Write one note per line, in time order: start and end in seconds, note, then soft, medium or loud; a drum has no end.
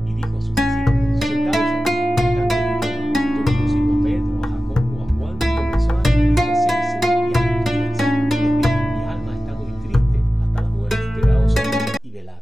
0.00 0.83 A1 medium
0.00 0.87 A2 medium
0.07 darbuka ka soft
0.23 darbuka tek medium
0.56 1.21 C#4 medium
0.56 darbuka ka soft
0.87 1.17 A1 medium
0.87 6.05 A2 medium
0.87 darbuka dum medium
1.21 1.53 D4 medium
1.36 darbuka ka soft
1.53 1.83 E4 medium
1.85 2.16 F4 medium
1.85 darbuka tek medium
2.17 3.43 A1 medium
2.17 2.50 F4 medium
2.17 darbuka dum medium
2.34 darbuka ka soft
2.50 2.82 E4 medium
2.66 darbuka ka soft
2.82 3.14 D4 medium
2.82 darbuka tek medium
3.15 3.46 C#4 medium
3.15 darbuka ka soft
3.47 4.73 G1 medium
3.47 4.08 D4 medium
3.47 darbuka dum medium
3.62 darbuka ka soft
3.79 darbuka ka soft
3.95 darbuka ka soft
4.12 darbuka ka soft
4.43 darbuka tek medium
4.76 5.07 A1 medium
4.76 darbuka dum medium
5.09 5.38 D2 medium
5.09 darbuka ka soft
5.26 darbuka ka soft
5.41 5.70 C#2 medium
5.41 6.04 E4 medium
5.41 darbuka tek soft
5.57 darbuka ka medium
5.73 6.03 A1 medium
5.73 darbuka tek medium
5.90 darbuka ka medium
6.05 6.37 A1 medium
6.05 11.24 A2 medium
6.05 6.37 D4 medium
6.05 darbuka dum medium
6.37 6.68 F4 medium
6.54 darbuka ka soft
6.69 7.02 E4 medium
7.02 7.33 F4 medium
7.02 darbuka tek medium
7.34 8.61 A1 medium
7.34 7.66 E4 medium
7.34 darbuka dum medium
7.51 darbuka ka soft
7.66 7.99 D4 medium
7.66 darbuka ka soft
7.83 darbuka ka soft
7.99 8.30 C#4 medium
7.99 darbuka tek medium
8.31 8.62 D4 medium
8.63 9.90 G1 medium
8.63 9.89 E4 medium
8.63 darbuka dum medium
9.13 darbuka ka soft
9.94 11.19 A1 medium
9.94 darbuka dum medium
10.10 darbuka ka soft
10.26 darbuka ka soft
10.42 darbuka ka soft
10.58 darbuka tek medium
10.90 11.58 A3 medium
10.90 darbuka ka soft
11.23 11.54 A1 medium
11.23 11.97 A2 medium
11.23 darbuka dum medium
11.56 11.63 C#4 medium
11.64 11.71 C#4 medium
11.72 11.78 C#4 medium
11.72 darbuka ka soft
11.80 11.86 C#4 medium
11.87 11.92 C#4 medium
11.94 11.97 C#4 medium